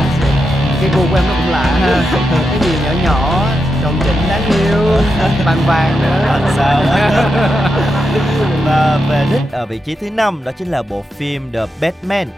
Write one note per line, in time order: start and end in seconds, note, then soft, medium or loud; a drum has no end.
0.00 0.17 E1 loud
0.00 0.20 E2 loud
0.21 1.12 C#1 loud
0.21 1.17 C#2 loud
0.21 kick loud
0.21 floor tom medium
0.93 floor tom medium
1.17 2.55 B1 medium
1.17 2.57 B2 medium
1.17 kick loud
1.64 kick loud
1.64 floor tom medium
2.12 mid tom medium
2.36 floor tom medium
2.58 3.02 C#1 medium
2.58 3.04 C#2 loud
2.58 snare medium
3.06 3.97 E1 medium
3.06 4.00 E2 loud
3.06 kick loud
3.06 floor tom medium
3.31 mid tom medium
4.01 4.45 C#1 medium
4.01 4.47 C#2 medium
4.01 kick loud
4.01 floor tom medium
4.46 4.92 E1 medium
4.46 4.95 E2 loud
4.46 snare medium
4.72 floor tom medium
4.96 5.40 C#1 medium
4.96 5.43 C#2 loud
4.96 kick loud
5.20 mid tom medium
5.43 9.29 C#1 medium
5.43 9.34 C#2 medium
5.43 9.36 G#2 medium
5.49 9.38 C#3 medium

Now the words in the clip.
có xem. Ừ, Cái gu của em nó cũng lạ ha. Cái gì nhỏ nhỏ, tròn chỉnh đáng yêu, vàng vàng nữa. Làm sao. Và về đích ở vị trí thứ năm đó chính là bộ phim The Batman.